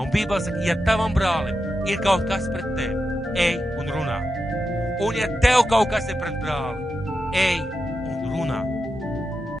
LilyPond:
<<
  \new Staff \with { instrumentName = "Pipe organ" } { \time 3/4 \key bes \major \tempo 4 = 93 << { d''2 ees''4 | c''4 c''4 d''4 | f''2 e''8 f''8 | g''2 a''4 |
r2. | } \\ { r16 bes'8 c''16 d''16 ees''8 d''16 c''16 bes'8 g'16 | a'16 bes'8 c''16 a'16 bes'8 c''16 bes'4 | c''16 d''16 e''16 d''16 c''4 bes'8 d''8 | c''4 bes'4 a'8 bes'16 c''16 |
e''2 d''4 | } >> }
  \new Staff \with { instrumentName = "Pipe organ" } { \clef bass \time 3/4 \key bes \major << { bes8 f4. g4 | a4 c'4 bes4 | r2. | r2. |
c'2 d'8 e'8 | } \\ { <f,, f,>16 <g,, g,>16 <a,, a,>16 <g,, g,>16 <f,, f,>4 <ees,, ees,>8 <g,, g,>8 | <f,, f,>4 <ees,, ees,>4 <d,, d,>8 <ees,, ees,>16 <f,, f,>16 | <f,, f,>16 <f,, f,>8 <g,, g,>16 <a,, a,>16 <bes,, bes,>8 <a,, a,>16 <g,, g,>16 <f,, f,>8 <d,, d,>16 | <e,, e,>16 <f,, f,>8 <g,, g,>16 <e,, e,>16 <f,, f,>8 <g,, g,>16 <f,, f,>4 |
<g,, g,>16 <a,, a,>8 <bes,, bes,>16 <c, c>16 <d, d>8 <c, c>16 <bes,, bes,>16 <a,, a,>8 <g,, g,>16 | } >> }
>>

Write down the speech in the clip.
Un Bībelē saka, ja tavam brālim ir kaut kas pret tevi, ej un runā. Un ja tev kaut kas ir pret brāli, ej un runā.